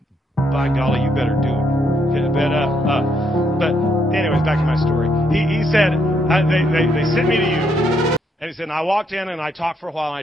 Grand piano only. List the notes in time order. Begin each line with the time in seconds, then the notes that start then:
0.37 C#2
0.88 G#2
1.37 C#3
1.86 F3
2.35 C#3
2.84 G#2
3.34 F3
3.83 G#2
4.32 D#2
4.81 A#2
5.30 D#3
5.80 F#3
6.29 D#3
6.78 A#2
7.27 F#3
7.76 A#2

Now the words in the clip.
by golly, you better do it. But uh, uh, but anyways, back to my story. He he said uh, they, they they sent me to you, and he said, and I walked in and I talked for a while and I